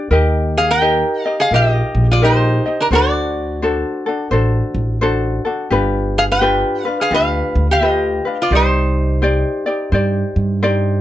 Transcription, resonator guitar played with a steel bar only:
0.57 0.68 G#4 medium
0.57 0.70 F5 medium
0.71 1.35 A#4 medium
0.71 1.24 G5 loud
1.24 1.41 F5 loud
1.40 1.51 G#4 medium
1.40 1.53 F5 medium
1.54 2.06 G4 medium
1.54 2.07 D#5 medium
2.11 2.22 F4 medium
2.11 2.24 D5 medium
2.24 2.76 D#4 medium
2.24 2.81 C5 medium
2.80 2.85 D4 medium
2.80 2.87 A#4 medium
2.93 4.28 F#4 medium
2.93 4.29 D5 medium
6.18 6.23 G#4 medium
6.18 6.23 F5 loud
6.32 6.96 B4 medium
6.32 6.85 G5 loud
6.85 7.02 F5 loud
7.01 7.12 G#4 medium
7.01 7.14 F5 medium
7.14 7.66 B4 medium
7.14 7.72 F5 medium
7.71 8.36 G4 medium
7.71 8.42 D#5 medium
8.42 8.53 F4 medium
8.42 8.53 D5 medium
8.55 10.60 D#4 medium
8.55 10.61 C5 medium

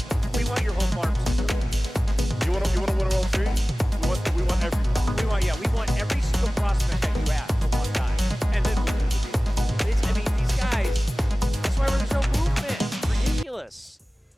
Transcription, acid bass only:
0.11 0.21 G#2 loud
0.23 0.26 G#3 medium
0.34 0.41 B2 medium
0.46 0.59 G#2 medium
0.57 0.64 G#3 loud
0.69 0.75 G#1 loud
0.80 0.90 F#3 medium
0.92 0.96 G#3 medium
1.03 1.13 G#3 loud
1.15 1.24 B2 medium
1.26 1.33 B2 medium
1.38 1.42 F#3 medium
1.49 1.59 G#3 loud
1.61 1.67 G#1 loud
1.95 2.05 G#2 loud
2.07 2.11 G#3 medium
2.19 2.25 B2 medium
2.30 2.43 G#2 medium
2.42 2.48 G#3 loud
2.53 2.60 G#1 loud
2.65 2.75 F#3 medium
2.77 2.80 G#3 medium
2.88 2.98 G#3 loud
3.00 3.09 B2 medium
3.11 3.17 B2 medium
3.23 3.27 F#3 medium
3.34 3.44 G#3 loud
3.46 3.52 G#1 loud
3.80 3.90 G#2 loud
3.92 3.96 G#3 medium
4.03 4.10 B2 medium
4.15 4.28 G#2 medium
4.26 4.33 G#3 loud
4.38 4.44 G#1 loud
4.49 4.59 F#3 medium
4.61 4.65 G#3 medium
4.73 4.82 G#3 loud
4.84 4.94 B2 medium
4.96 5.00 G#2 medium
5.07 5.17 G#2 medium
5.19 5.25 B2 loud
5.31 5.34 A2 medium
5.42 5.46 G#2 loud
5.65 5.75 G#2 loud
5.77 5.80 G#3 medium
5.88 5.94 B2 medium
6.00 6.12 G#2 medium
6.11 6.18 G#3 loud
6.23 6.29 G#1 loud
6.34 6.44 F#3 medium
6.46 6.50 G#3 medium
6.57 6.67 G#3 loud
6.69 6.78 B2 medium
6.80 6.87 B2 medium
6.92 6.96 F#3 medium
7.03 7.13 G#3 loud
7.15 7.21 G#1 loud
7.49 7.59 G#2 loud
7.61 7.65 G#3 medium
7.72 7.79 B2 medium
7.84 7.97 G#2 medium
7.95 8.02 G#3 loud
8.07 8.14 G#1 loud
8.19 8.28 F#3 medium
8.31 8.34 G#3 medium
8.42 8.52 G#3 loud
8.54 8.63 B2 medium
8.65 8.71 B2 medium
8.77 8.80 F#3 medium
8.88 8.98 G#3 loud
9.00 9.06 G#1 loud
9.34 9.44 G#2 loud
9.46 9.50 G#3 medium
9.57 9.64 B2 medium
9.69 9.82 G#2 medium
9.80 9.87 G#3 loud
9.92 9.98 G#1 loud
10.03 10.13 F#3 medium
10.15 10.19 G#3 medium
10.26 10.36 G#3 loud
10.38 10.47 B2 medium
10.49 10.56 B2 medium
10.61 10.65 F#3 medium
10.72 10.82 G#3 loud
10.84 10.90 G#1 loud
11.19 11.28 G#2 loud
11.31 11.34 G#3 medium
11.42 11.48 B2 medium
11.54 11.66 G#2 medium
11.65 11.71 G#3 loud
11.77 11.83 G#1 loud
11.88 11.98 F#3 medium
12.00 12.03 G#3 medium
12.11 12.21 G#3 loud
12.23 12.32 B2 medium
12.34 12.41 G#2 loud
12.46 12.59 C#3 medium
12.57 12.61 G#2 loud
12.69 12.73 G#2 medium
12.80 12.87 G#3 medium
13.03 13.13 G#2 loud
13.15 13.19 G#3 medium
13.26 13.33 B2 medium
13.38 13.43 G#2 medium

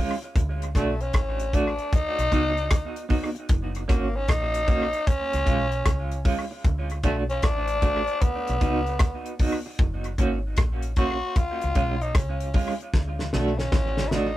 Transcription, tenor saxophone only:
0.76 1.03 A3 medium
1.01 1.56 C#4 medium
1.55 1.95 D4 loud
1.94 3.11 D#4 loud
3.91 4.17 A#3 medium
4.16 4.30 C#4 loud
4.29 5.09 D#4 loud
5.07 6.25 C#4 loud
7.05 7.16 A3 medium
7.30 7.45 C#4 loud
7.44 8.24 D4 loud
8.22 9.40 B3 loud
10.98 11.39 F#4 loud
11.37 12.03 F4 loud
12.02 12.17 D#4 loud
12.16 12.80 C#4 medium
13.33 13.60 A3 medium
13.58 14.09 C#4 loud
14.07 14.15 E4 medium
14.14 14.36 D#4 loud

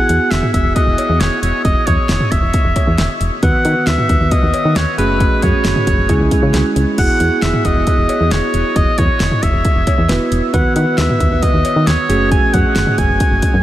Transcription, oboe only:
0.00 0.33 F#5 loud
0.31 0.53 E5 loud
0.54 0.74 E5 medium
0.75 1.22 D#5 loud
1.20 1.42 C#5 loud
1.42 1.63 C#5 medium
1.65 1.88 D#5 loud
1.87 2.33 C#5 loud
2.31 3.20 E5 medium
3.43 3.89 F#5 loud
3.87 4.33 E5 loud
4.32 4.78 D#5 loud
4.76 4.98 C#5 loud
4.98 5.44 B4 loud
5.43 6.32 C#5 medium
6.99 7.44 F#5 loud
7.43 7.67 E5 loud
7.65 8.33 D#5 loud
8.32 8.78 C#5 loud
8.76 9.00 D#5 loud
8.98 9.44 C#5 loud
9.43 10.32 E5 medium
10.54 10.74 F#5 loud
10.76 11.00 F#5 medium
10.98 11.44 E5 loud
11.43 11.88 D#5 loud
11.87 12.31 C#5 loud
12.31 12.55 G#5 loud
12.54 13.00 F#5 loud
12.98 13.63 G#5 loud

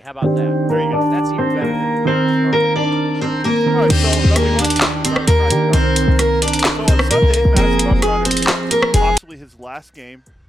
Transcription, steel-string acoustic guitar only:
0.24 0.67 C4 medium
0.24 0.67 C5 medium
0.69 0.89 A#3 medium
0.69 0.89 A#4 medium
0.92 1.36 D4 medium
0.92 1.35 D5 medium
1.38 1.58 C4 medium
1.38 1.57 C5 medium
1.61 2.05 A#3 medium
1.61 2.04 A#4 medium
2.07 2.50 C4 medium
2.07 2.50 C5 medium
2.53 2.72 A#3 medium
2.53 2.72 A#4 medium
2.76 3.19 D4 medium
2.76 3.19 D5 medium
3.21 3.41 C4 medium
3.21 3.41 C5 medium
3.44 3.88 A#3 medium
3.44 3.87 A#4 medium
3.90 4.34 C4 medium
3.90 4.33 C5 loud
4.36 4.56 A#3 medium
4.36 4.55 A#4 loud
4.59 5.02 D4 medium
4.59 5.02 D5 medium
5.05 5.24 C4 medium
5.05 5.24 C5 medium
5.27 5.71 A#3 medium
5.27 5.71 A#4 medium
5.73 6.17 C4 medium
5.73 6.16 C5 medium
6.19 6.39 A#3 medium
6.19 6.38 A#4 medium
6.42 6.85 D4 medium
6.42 6.85 D5 medium
6.88 7.08 C4 medium
6.88 7.07 C5 medium
7.11 7.54 A#3 medium
7.11 7.54 A#4 medium
7.57 8.00 A#3 medium
7.57 8.00 A#4 medium
8.02 8.22 G#3 medium
8.02 8.22 G#4 medium
8.25 8.69 C4 medium
8.25 8.68 C5 medium
8.71 8.91 A#3 medium
8.71 8.90 A#4 medium
8.94 9.18 G#3 medium
8.94 9.18 G#4 medium

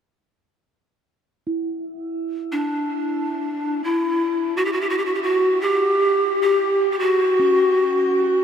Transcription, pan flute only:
2.52 3.85 D4 medium
3.84 4.56 E4 medium
4.57 4.67 F#4 medium
4.65 4.74 G4 medium
4.73 4.83 F#4 medium
4.81 4.91 G4 medium
4.90 5.00 F#4 medium
4.98 5.07 G4 medium
5.06 5.16 F#4 medium
5.14 5.24 G4 medium
5.23 5.63 F#4 medium
5.61 6.40 G4 medium
6.42 6.92 G4 medium
6.92 7.01 G4 soft
6.99 8.44 F#4 medium

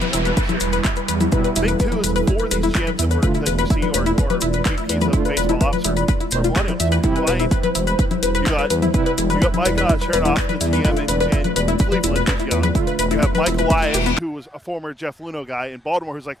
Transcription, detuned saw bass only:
0.13 0.32 E1 medium
0.61 0.79 E1 loud
1.08 1.27 E2 medium
1.56 1.74 E1 loud
2.04 2.22 E1 medium
2.51 2.70 E1 loud
2.99 3.17 E2 medium
3.47 3.65 E1 loud
3.94 4.12 E1 medium
4.42 4.60 E1 loud
4.89 5.08 E2 medium
5.37 5.55 E1 loud
5.85 6.03 E1 medium
6.32 6.51 E1 loud
6.80 6.98 E2 medium
7.27 7.46 E1 loud
7.75 7.93 E1 medium
8.23 8.41 E1 loud
8.70 8.89 E2 medium
9.18 9.36 E1 loud
9.66 9.84 E1 medium
10.13 10.32 E1 loud
10.61 10.79 E2 medium
11.08 11.27 E1 loud
11.56 11.74 E1 medium
12.04 12.22 E1 loud
12.51 12.70 E2 medium
12.99 13.17 E1 medium
13.46 13.65 E1 medium
13.94 14.12 E1 loud

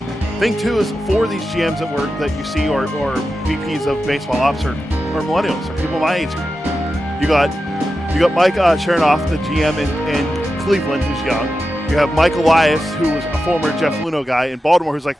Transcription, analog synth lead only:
0.24 1.14 G#4 medium
1.12 1.42 C5 medium
1.41 1.73 D#5 loud
1.71 1.98 F5 loud
1.98 2.25 D#5 loud
2.29 2.87 D#5 loud
2.86 3.15 C5 loud
3.16 3.46 C5 medium
3.45 3.73 A#4 medium
3.73 4.57 G#4 medium
4.92 5.82 A#4 medium
5.80 6.11 C5 medium
6.09 6.37 D#5 loud
6.38 6.98 F5 loud
6.96 8.98 G5 loud
8.98 9.25 D#5 loud
9.29 9.82 C5 medium
9.87 10.47 A#4 medium
10.45 11.32 C5 medium
11.32 11.86 C5 loud
11.90 12.48 A#4 medium
12.46 12.77 C5 medium
12.75 13.63 D#5 loud
13.65 13.94 D#5 medium
13.93 14.04 C5 loud

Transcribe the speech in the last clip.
Thing two is for these GMs that were that you see or, or VPs of baseball ops or, or millennials or people in my age group. You got you got Mike uh, Chernoff, the GM in, in Cleveland, who's young. You have Mike Elias, who was a former Jeff Luhnow guy in Baltimore, who's like